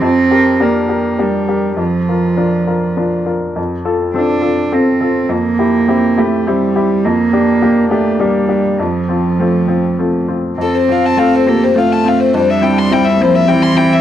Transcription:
<<
  \new Staff \with { instrumentName = "Violin" } { \time 3/4 \key f \major \tempo 4 = 103 r2. | r2. | r2. | r2. |
r2. | r2. | a'16 c''16 f''16 a''16 f''16 c''16 a'16 c''16 f''16 a''16 f''16 c''16 | c''16 e''16 g''16 c'''16 g''16 e''16 c''16 e''16 g''16 c'''16 g''16 e''16 | }
  \new Staff \with { instrumentName = "Grand piano" } { \time 3/4 \key f \major f,8 <g' bes'>8 <d' g' bes'>8 <g' bes'>8 <d' g' bes'>8 <g' bes'>8 | f,8 <f' bes'>8 <d' f' bes'>8 <f' bes'>8 <d' f' bes'>8 <f' bes'>8 | f,8 <f' a'>8 <c' f' a'>8 <f' a'>8 <c' f' a'>8 <f' a'>8 | f,8 <e' g'>8 <c' e' g'>8 <e' g'>8 <c' e' g'>8 <e' g'>8 |
f,8 <d' g'>8 <bes d' g'>8 <d' g'>8 <bes d' g'>8 <d' g'>8 | f,8 <c' f'>8 <a c' f'>8 <c' f'>8 <a c' f'>8 <c' f'>8 | f,8 <c' f'>8 <a c' f'>8 <c' f'>8 <a c' f'>8 <c' f'>8 | f,8 <c' e'>8 <g c' e'>8 <c' e'>8 <g c' e'>8 <c' e'>8 | }
  \new Staff \with { instrumentName = "Viola" } { \time 3/4 \key f \major r2. | r2. | r2. | r2. |
r2. | r2. | r4 a'8 g'8 f'8 c'8 | d'4 c'8 bes8 c'4 | }
  \new Staff \with { instrumentName = "Cello" } { \time 3/4 \key f \major c'4 bes4 g4 | f2~ f8 r8 | r4 d'4 c'4 | bes4. a8 g4 |
bes4. a8 g4 | f2~ f8 r8 | c'4. bes8 a4 | g4. f8 e4 | }
>>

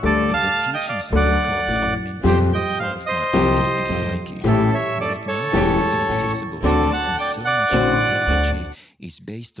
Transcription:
<<
  \new Staff \with { instrumentName = "Bandoneon" } { \time 4/4 \key d \phrygian \tempo 4 = 110 <a' d''>8 <f'' a''>8. <ees'' g''>16 <d'' f''>8 <d'' fis''>4. r8 | <g' c''>8 <ees'' g''>8 <c'' f''>8 <c'' ees''>2 r8 | <e' a'>8 <cis'' e''>8 <a' d''>8 <a' cis''>2 r8 | <a' d''>8 <fis'' a''>8 <d'' g''>8 <d'' fis''>2 r8 | }
  \new Staff \with { instrumentName = "String section" } { \time 4/4 \key d \phrygian r1 | <c' f' g'>8 r4. <c' f' g'>8 r8 <c' f' g'>8 r8 | <a cis' g'>8 r4. <a cis' g'>8 r8 <a cis' g'>8 r8 | <c' d' fis'>8 r4. <c' d' fis'>8 r8 <c' d' fis'>8 r8 | }
  \new Staff \with { instrumentName = "Grand piano" } { \clef bass \time 4/4 \key d \phrygian <d, d g a d' a'>8 r4. <d, d fis a d' a'>8 r8 <a,, a,>8 r8 | <f, f g c' g'>8 r4. <c, c f g c' g'>8 r8 <f, f>8 r8 | <a,, a, e a cis' g'>8 r4. <e,, e, e a cis' g'>8 r8 <a,, a,>8 r8 | <d, d a c' fis'>8 r4. <a,, a, d a c' fis'>8 r8 <d, d>8 r8 | }
  \new Staff \with { instrumentName = "Upright bass" } { \clef bass \time 4/4 \key d \phrygian d,8 r4. d,8 r8 a,,8 r8 | f,8 r4. c,8 r8 f,8 r8 | a,,8 r4. e,,8 r8 a,,8 r8 | d,8 r4. a,,8 r8 d,8 r8 | }
>>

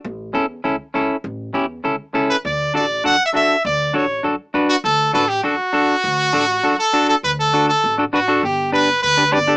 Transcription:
<<
  \new Staff \with { instrumentName = "Trumpet" } { \time 4/4 \key d \major \tempo 4 = 200 r1 | r2. r8 b'8 | d''4 d''4 \tuplet 3/2 { fis''4 e''8 } e''4 | d''4 cis''4 r4. fis'8 |
a'4 a'8 g'8 fis'2~ | fis'2~ fis'8 a'4 a'8 | b'8 a'4 a'4 r8 fis'4 | g'4 b'4 b'4 d''8. r16 | }
  \new Staff \with { instrumentName = "Clean electric guitar" } { \time 4/4 \key d \major r4 <cis' e' a'>8 r8 <cis' e' a'>8 r8 <cis' e' a'>8 r8 | r4 <cis' e' g'>8 r8 <cis' e' a'>8 r8 <cis' e' a'>8 r8 | r4 <d' fis' a'>8 r8 <d' fis' a'>8 r8 <d' fis' a'>8 r8 | r4 <d' fis' a'>8 r8 <d' fis' a'>8 r8 <d' fis' b'>8 r8 |
r4 <d' fis' b'>8 r8 <d' fis' a'>8 r8 <d' fis' a'>8 r8 | r4 <d' fis' a'>8 r8 <d' fis' a'>8 r8 <d' fis' a'>8 r8 | r4 <d' fis' a'>8 r4 <d' fis' a'>8 <d' fis' b'>8 <d' fis' a'>8 | r4 <d' g' b'>8 r4 <d' g' b'>8 <d' g' b'>8 <d' g' a'>8 | }
  \new Staff \with { instrumentName = "Upright bass" } { \clef bass \time 4/4 \key d \major a,,4 e,4 cis,8 r8 cis,8 r8 | a,,4 e,4 cis,8 r8 cis,8 r8 | d,4 a,,4 fis,8 r8 fis,8 r8 | d,4 a,,4 fis,8 r8 fis,8 r8 |
d,4 a,,4 fis,8 r8 fis,8 r8 | d,4 a,,4 fis,8 r4. | d,2 a,,4 a,,4 | g,,2 d,4 g,,4 | }
>>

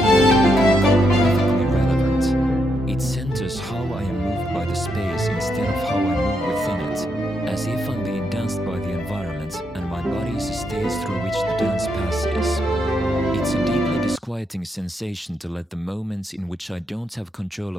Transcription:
<<
  \new Staff \with { instrumentName = "Violin section" } { \time 6/8 \key c \major \tempo 4. = 77 a''8 g''16 f''16 e''8 d''8 f''16 e''16 d''8 | c''4. r4. | a''8 g''16 f''16 e''8 d''8 f''16 e''16 f''8 | g''8 a''8 b''8 c'''8 d'''8 c'''8 |
b''8 a''16 g''16 fis''8 dis''8 d''8 dis''8 | b'2~ b'8 r8 | a''8 g''16 f''16 e''8 d''8 f''16 a''16 b''8 | c'''8 b''16 a''16 g''8 f''8 a''16 g''16 f''8 |
a''8 g''16 f''16 e''8 d''8 f''16 e''16 d''8 | }
  \new Staff \with { instrumentName = "Violin section" } { \time 6/8 \key c \major a'8 g'16 f'16 e'8 d'8 f'16 e'16 d'8 | c'4. r4. | r4. f''4. | e''4. f''4. |
dis''4. dis''4. | d''4. d''8 e''8 d''8 | r4. f''4. | e''4. d''4. |
c''4. d''4. | }
  \new Staff \with { instrumentName = "Cello section" } { \time 6/8 \key c \major g,2. | c4. d8 c8 b,8 | a'8 g'16 f'16 e'8 d'8 f'16 e'16 f'8 | g'8 a'8 b'8 c''8 d''8 c''8 |
b'8 a'16 g'16 fis'8 dis'8 d'8 dis'8 | b2~ b8 r8 | a'8 g'16 f'16 e'8 d'8 f'16 a'16 b'8 | c''8 b'16 a'16 g'8 f'8 a'16 g'16 f'8 |
a'8 g'16 f'16 e'8 d'8 f'16 e'16 d'8 | }
  \new Staff \with { instrumentName = "Viola section" } { \time 6/8 \key c \major << { c'4. b4. | c'2~ c'8 r8 | a8 g16 f16 e8 d8 f16 e16 f8 | g8 a8 b8 c'8 d'8 c'8 |
d'4. c'4. | d'2~ d'8 r8 | r4 c'16 r4 r16 b16 r16 | r4 a16 r4 r16 a16 r16 |
c'4. b4. | } \\ { g4. f4. | e2~ e8 r8 | r2. | r2. |
a2. | g2~ g8 r8 | r4 g16 r4 r16 f16 r16 | r4 e16 r4 r16 f16 r16 |
g4. f4. | } >> }
  \new Staff \with { instrumentName = "Double bass section" } { \clef bass \time 6/8 \key c \major g,,2. | c,2~ c,8 r8 | a,,8 g,,16 f,,16 e,,8 d,8 f,,16 e,,16 f,,8 | g,,8 a,,8 b,,8 c,8 d,8 c,8 |
fis,,4. a,,4. | g,,2~ g,,8 r8 | c,4. g,,4. | a,,4. d,4. |
g,,2. | }
>>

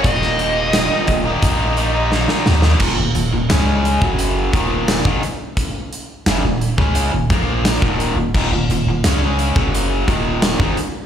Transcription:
<<
  \new Staff \with { instrumentName = "Lead electric guitar" } { \time 4/4 \key c \minor \tempo 4 = 87 ees''2. r4 | r1 | r1 | r1 | }
  \new Staff \with { instrumentName = "Overdriven electric guitar" } { \clef bass \time 4/4 \key c \minor <ees, bes, ees g bes ees'>8 <ees g bes ees'>8 <ees, bes, ees g bes ees'>16 <ees g bes ees'>8 <ees g bes ees'>8. <ees g bes ees'>16 <ees g bes ees'>16 <ees, bes, ees g bes ees'>16 <ees g bes ees'>16 <ees g bes ees'>16 <ees g bes ees'>16 | <ees, bes,>16 <ees, bes,>16 <ees, bes,>16 <ees, bes,>16 <des aes des'>8. <ges, des ges>8. <ees, bes, ees>8. <aes, ees>16 r8 | r4 <ges, des>16 <ees, bes,>8 <des aes des'>8 <ees, bes,>16 <bes, f bes>8. <ees, bes, ees>8 <ees, bes,>16 | <ees, bes,>16 <ees, bes,>16 <ees, bes,>16 <ees, bes,>16 <des aes des'>8. <ges, des ges>8. <ees, bes, ees>8. <aes, ees>16 r8 | }
  \new Staff \with { instrumentName = "Sub bass" } { \clef bass \time 4/4 \key c \minor ees,,4. ees,,8 bes,,4. ees,8 | ees,,16 ees,,16 ees,,16 ees,,16 des,8. ges,,8. ees,,8. aes,,16 r8 | r4 ges,,16 ees,,8 des,8 ees,,16 bes,,8. ees,,8 ees,,16 | ees,,16 ees,,16 ees,,16 ees,,16 des,8. ges,,8. ees,,8. aes,,16 r8 | }
  \new DrumStaff \with { instrumentName = "Drums" } \drummode { \time 4/4 <hh bd>16 sn16 hh8 <hh sn tamb>8 <hh bd>8 <hh bd>8 hh8 sn16 sn16 sn16 sn16 | <cymc bd>8 hh8 <hh sn tamb>8 hh16 bd16 hh8 <hh bd>8 <hh sn tamb>16 bd16 hh8 | <hh bd>8 hh8 <hh sn tamb>8 hh16 bd16 hh8 <hh bd>8 <hh sn tamb>16 bd16 hh8 | <cymc bd>8 hh8 <hh sn tamb>8 hh16 bd16 hh8 <hh bd>8 <hh sn tamb>16 bd16 hh8 | }
>>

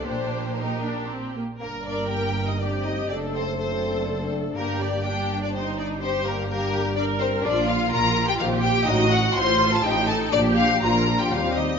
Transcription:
<<
  \new Staff \with { instrumentName = "Violin section" } { \time 3/4 \key g \minor \tempo 4 = 123 g'4 g'4. r8 | bes'8 d''8 g''8. ees''16 d''8 ees''8 | d''8 c''8 c''4. r8 | bes'8 d''8 g''8. d''16 c''8 d''8 |
c''8 bes'8 bes'4 d''8 c''8 | \key bes \major d''8 f''8 bes''8. g''16 f''8 g''8 | ees''8 fis''8 c'''8. a''16 g''8 a''8 | d''8 f''8 bes''8. g''16 f''8 ees''8 | }
  \new Staff \with { instrumentName = "Viola section" } { \time 3/4 \key g \minor <bes d'>4 ees'8 d'8 c'8 bes8 | bes'2 g'4 | a'4 a'2 | g'4 d'4 ees'4 |
g'4 g'4 bes'4 | \key bes \major f'2 g'4 | fis'4 f'4 ees'4 | g'4 f'4 g'4 | }
  \new Staff \with { instrumentName = "Violin section" } { \time 3/4 \key g \minor c''4 bes'4 r4 | bes8 d'8 g'8. ees'16 d'8 ees'8 | d'8 c'8 c'4. r8 | bes8 d'8 g'8. d'16 c'8 d'8 |
c'8 bes8 bes4 d'8 c'8 | \key bes \major d'8 f'8 bes'8. g'16 f'8 g'8 | ees'8 fis'8 c''8. a'16 g'8 a'8 | d'8 f'8 bes'8. g'16 f'8 ees'8 | }
  \new Staff \with { instrumentName = "French horn section" } { \time 3/4 \key g \minor << { r2. | d'2 c'4 | d'2.~ | d'2 ees'4 |
d'2. | \key bes \major d'8 r4. c'8 r8 | ees'8 r4. ees'8 r8 | d'4 d'4 c'4 | } \\ { r2. | bes2 a4~ | a2. | bes2 g4~ |
g2. | f8 r4. ees8 r8 | fis8 r4. f8 r8 | f4 f4 g4 | } >> }
  \new Staff \with { instrumentName = "Cello section" } { \clef bass \time 3/4 \key g \minor bes,2~ bes,8 r8 | g,2. | fis,2. | g,2.~ |
g,2. | \key bes \major bes,4 bes,4 bes,4 | a,4 a,4 a,4 | bes,4 bes,4 ees,4 | }
  \new Staff \with { instrumentName = "Double bass section" } { \clef bass \time 3/4 \key g \minor bes,,2~ bes,,8 r8 | g,,2. | fis,,2. | g,,2.~ |
g,,2. | \key bes \major bes,,4 bes,,4 bes,,4 | a,,4 a,,4 a,,4 | bes,,4 bes,,4 ees,4 | }
>>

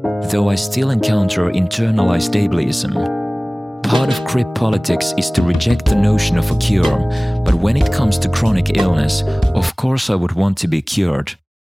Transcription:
<<
  \new Staff \with { instrumentName = "Grand piano" } { \time 6/8 \key f \minor \tempo 4. = 62 << { aes,4. r4. | bes,4. r4. | ees4. r4. | aes,4. r4. |
r2 r16 <g' ees''>16 <a' f''>16 <c'' a''>16 | } \\ { <ees' aes' c'' f''>4 r8 <ees' aes' c'' ees''>4 r8 | <des' d' aes' bes' f''>4 r8 <d' aes' bes' f'' g''>4 r8 | <ees' g' bes' g''>4 r8 <ees' g' bes' ees'' f''>4 r8 | <ees' aes' ces'' c'' g''>4 r8 <ees' aes' c'' g''>4 r8 |
<ees' aes' a' c'' f''>4 r8 <ees' a' c'' f''>4 r8 | } >> }
  \new Staff \with { instrumentName = "Fingered electric bass" } { \clef bass \time 6/8 \key f \minor r2. | r2. | r2. | aes,,4 bes,,4. fes,,8 |
f,,4 g,,4. fes,,8 | }
  \new DrumStaff \with { instrumentName = "Drums" } \drummode { \time 6/8 r4. r4. | r4. r4. | sn16 sn4 toml16 r8. tomfh16 tomfh16 tomfh16 | <hh bd>8 hh8 hh8 <hh ss>8 hh8 <hh bd>8 |
<hh bd>8 hh8 hh8 <hh ss>8 hh8 <hh bd>8 | }
>>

